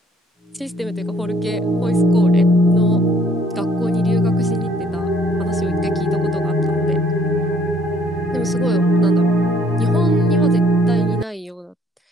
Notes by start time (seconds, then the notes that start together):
0.34 A#2 F3 D#4 G#4
2.16 G4
3.98 F2 D#3 G#4
7.61 A#2 F3 D#4